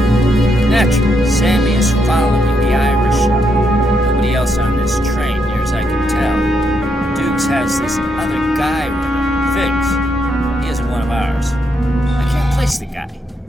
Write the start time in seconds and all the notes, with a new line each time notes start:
Already playing: A#1 A#2 G#3 C#4 F#4 G#4 B4
5.86 D#4
6.82 A#1 C#3 C#4 F4
7.83 D#4
8.80 C#4
10.30 B3
10.68 B3
10.79 A#3
11.74 B3